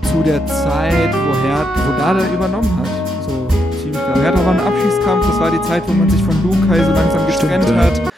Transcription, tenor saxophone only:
0.49 0.88 C#4 medium
0.92 1.11 F4 medium
1.13 1.59 G4 medium
1.57 2.43 F#4 medium
3.94 4.40 C#4 medium
4.38 4.60 E4 medium
4.59 5.02 G#4 loud
5.04 5.85 G#4 medium
6.78 7.65 C#4 medium
7.64 8.05 D#4 medium
8.06 8.10 F#4 medium

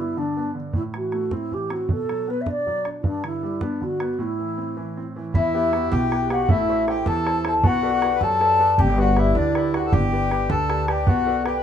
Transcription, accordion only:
5.34 5.93 E4 medium
5.91 6.32 G4 medium
6.31 6.50 F#4 medium
6.50 6.85 E4 medium
6.89 7.07 G4 medium
7.07 7.44 A4 medium
7.46 7.54 A4 medium
7.64 8.16 F#4 loud
8.15 8.21 B4 medium
8.22 8.75 A4 medium
8.78 8.99 G4 medium
8.99 9.18 F#4 medium
9.17 9.36 E4 medium
9.35 9.54 D4 medium
9.55 9.75 E4 medium
9.74 9.86 F#4 medium
9.85 9.92 A4 medium
9.92 10.51 G4 medium
10.50 10.86 A4 medium
10.88 11.07 G4 medium
11.07 11.43 F#4 medium
11.46 11.58 G4 medium
11.57 11.63 B4 medium

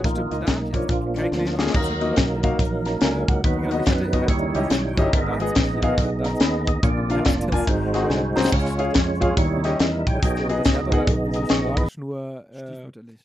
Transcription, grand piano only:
0.04 0.70 A#2 medium
0.31 0.42 A#3 medium
0.31 0.42 D#4 medium
0.31 0.43 F4 medium
0.31 0.43 D#5 medium
0.73 0.84 A#3 medium
0.73 0.84 D#4 medium
0.73 0.85 F4 medium
0.73 0.85 C#5 medium
0.89 1.55 A#2 medium
1.16 1.27 A#3 medium
1.16 1.28 D4 medium
1.16 1.28 F4 medium
1.16 1.28 D5 medium
1.58 1.70 A#3 medium
1.58 1.70 D4 medium
1.58 1.70 F4 medium
1.58 1.70 G#4 medium
1.74 2.40 D#3 medium
2.01 2.12 A#3 medium
2.01 2.12 D#4 medium
2.01 2.12 F#4 medium
2.01 2.12 D#5 medium
2.43 2.55 A#3 medium
2.43 2.55 D#4 medium
2.43 2.55 F#4 medium
2.43 2.55 F5 medium
2.86 3.01 A#5 medium
3.03 3.28 G#5 medium
3.29 3.69 F#5 medium
3.44 4.09 D#3 medium
3.70 3.82 B3 medium
3.70 3.82 D#4 medium
3.70 3.82 F#4 medium
3.70 3.82 D#5 medium
4.13 4.24 B3 medium
4.13 4.24 D#4 medium
4.13 4.24 F#4 medium
4.13 4.24 D#5 loud
4.29 4.94 D#3 medium
4.55 4.66 C#4 medium
4.55 4.66 E4 medium
4.55 4.66 G4 medium
4.55 4.67 D#5 medium
4.97 5.09 C#4 medium
4.97 5.09 E4 medium
4.97 5.09 G4 medium
4.97 5.09 D#5 loud
5.14 5.79 G#2 medium
5.41 5.52 B3 medium
5.41 5.52 D#4 medium
5.41 5.52 G#4 medium
5.41 5.52 D#5 medium
5.83 5.94 B3 medium
5.83 5.94 D#4 medium
5.83 5.94 G#4 medium
5.83 5.94 F5 medium
6.25 6.40 A#5 medium
6.41 6.66 B5 medium
6.68 7.08 D#6 medium
6.83 7.48 A#2 medium
7.10 7.21 D4 medium
7.10 7.21 F4 medium
7.10 7.21 A#4 medium
7.10 7.21 F5 medium
7.52 7.63 D4 medium
7.52 7.63 F4 medium
7.52 7.63 A#4 medium
7.52 7.63 G#5 loud
7.67 8.33 G#2 medium
7.93 8.05 C4 medium
7.93 8.05 F#4 medium
7.93 8.05 G#4 medium
7.93 8.05 D#5 medium
7.93 8.09 F#5 medium
8.09 8.35 G#5 medium
8.36 8.48 C4 medium
8.36 8.48 F#4 medium
8.36 8.48 G#4 medium
8.36 8.48 C5 loud
8.36 8.51 A#5 medium
8.52 9.17 C#3 medium
8.78 8.90 C#4 medium
8.78 8.90 F4 medium
8.78 8.90 G#4 medium
8.78 8.91 F5 medium
9.20 9.32 C#4 medium
9.20 9.32 F4 medium
9.20 9.33 G#4 medium
9.20 9.33 F5 medium
9.37 10.03 D#3 medium
9.64 9.75 C#4 medium
9.64 9.75 E4 medium
9.64 9.76 G4 medium
9.64 9.76 D#5 loud
10.07 10.48 G5 medium
10.24 10.89 B2 medium
10.49 10.60 B3 medium
10.49 10.61 D#4 medium
10.49 10.61 G#4 medium
10.49 10.61 D#5 medium
10.92 11.03 B3 medium
10.92 11.03 D#4 medium
10.92 11.04 G#4 medium
10.92 11.04 F#5 medium
11.36 11.50 D#6 medium
11.50 11.76 C#6 medium
11.78 11.89 B5 medium

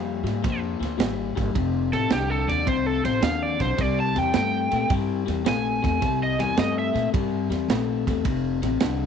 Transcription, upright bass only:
0.00 0.23 F2 medium
0.23 0.42 G#2 medium
0.44 0.80 F2 loud
0.80 0.98 D2 medium
0.99 1.35 G#1 loud
1.37 1.55 G1 loud
1.55 1.91 F1 loud
1.93 2.10 A1 medium
2.11 2.47 C2 medium
2.47 2.66 D#2 medium
2.67 3.03 C2 medium
3.05 3.21 A1 medium
3.22 3.58 D#2 medium
3.60 3.78 B1 medium
3.78 4.14 C2 medium
4.16 4.34 E2 medium
4.35 4.70 G2 medium
4.72 4.89 A#2 medium
4.90 5.26 G2 medium
5.28 5.45 E2 medium
5.46 5.82 A#1 medium
5.84 6.01 E2 loud
6.02 6.38 C2 loud
6.39 6.57 E2 medium
6.58 6.94 G2 medium
6.95 7.13 A#2 medium
7.13 7.49 G2 medium
7.50 7.68 E2 medium
7.69 8.05 A#1 medium
8.07 8.26 E2 medium
8.25 8.61 F1 medium
8.63 8.81 A1 medium
8.82 9.06 C2 medium

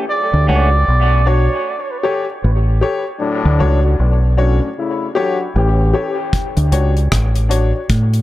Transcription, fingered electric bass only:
0.34 0.48 D2 loud
0.49 0.86 C#2 medium
0.88 1.47 B1 medium
2.44 2.81 A1 medium
3.45 3.60 D2 loud
3.61 3.98 C#2 loud
3.99 4.59 B1 medium
5.56 5.93 A1 loud
6.57 6.71 D2 loud
6.72 7.09 C#2 medium
7.12 7.72 A1 medium
7.90 8.22 A2 medium

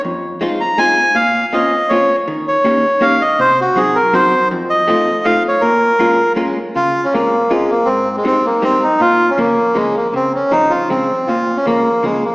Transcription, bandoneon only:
0.61 0.79 A#5 medium
0.78 1.16 G#5 loud
1.15 1.54 F5 loud
1.53 1.91 D#5 medium
1.89 2.16 C#5 medium
2.48 3.04 C#5 medium
3.02 3.23 F5 medium
3.21 3.40 D#5 medium
3.40 3.60 C5 loud
3.61 3.78 F#4 medium
3.77 3.97 G#4 medium
3.95 4.14 A#4 medium
4.14 4.48 C5 medium
4.70 5.26 D#5 medium
5.25 5.43 F5 loud
5.48 5.62 C#5 medium
5.61 6.33 A#4 medium
6.76 7.05 F4 loud
7.05 7.14 C#4 medium
7.13 7.52 A#3 medium
7.50 7.71 G#3 medium
7.70 7.88 A#3 medium
7.85 8.16 C4 medium
8.16 8.25 G#3 medium
8.26 8.46 C4 medium
8.46 8.64 A#3 medium
8.63 8.84 C4 medium
8.83 9.01 D#4 medium
9.01 9.30 F4 loud
9.30 9.38 C#4 medium
9.39 9.77 A#3 medium
9.75 9.96 G#3 medium
9.96 10.14 A#3 medium
10.15 10.33 C4 medium
10.35 10.52 C#4 medium
10.51 10.72 D#4 medium
10.70 10.89 F4 medium
10.89 11.29 C4 medium
11.27 11.57 F4 medium
11.57 11.66 C#4 medium
11.66 12.05 A#3 medium
12.04 12.24 G#3 medium
12.25 12.34 A#3 medium

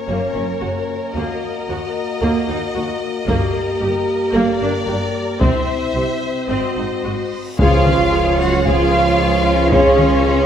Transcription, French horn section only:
0.00 3.24 A#3 soft
0.00 1.12 C#4 soft
1.14 3.23 F#4 soft
3.28 5.37 A#3 medium
3.28 5.38 G4 medium
5.42 7.33 C4 soft
5.42 6.34 E4 soft
6.51 7.31 F#4 soft
7.60 7.78 C#4 medium
7.60 7.78 G#4 medium
8.66 8.84 C#4 medium
8.66 8.84 G#4 medium
9.71 9.90 C#4 medium
9.71 9.90 G#4 medium

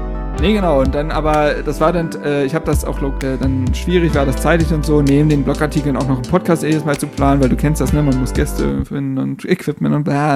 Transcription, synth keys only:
0.00 0.37 D#3 medium
0.00 0.38 C4 medium
0.00 0.39 F#4 medium
0.00 0.39 A4 medium
0.00 0.40 D#5 medium
0.34 4.07 G3 medium
0.34 4.08 G4 medium
0.39 4.10 B4 medium
0.39 4.11 D5 medium
0.44 4.12 E5 medium
4.09 7.82 A3 medium
4.09 7.83 E4 medium
4.13 7.84 G4 medium
4.13 7.85 B4 medium
4.13 7.86 C5 medium
4.19 7.87 D5 medium
7.83 8.72 G3 medium
7.83 8.72 D4 medium
7.88 8.72 A4 medium
7.88 8.72 B4 medium
7.93 8.72 F5 medium

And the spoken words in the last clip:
nee, genau. Und dann aber, das war dann, äh, ich habe das auch äh, dann schwierig, war das zeitlich und so, neben den Blogartikeln auch noch einen Podcast jedes Mal zu planen, weil du kennst das, ne? Man muss Gäste finden und Equipment und bla.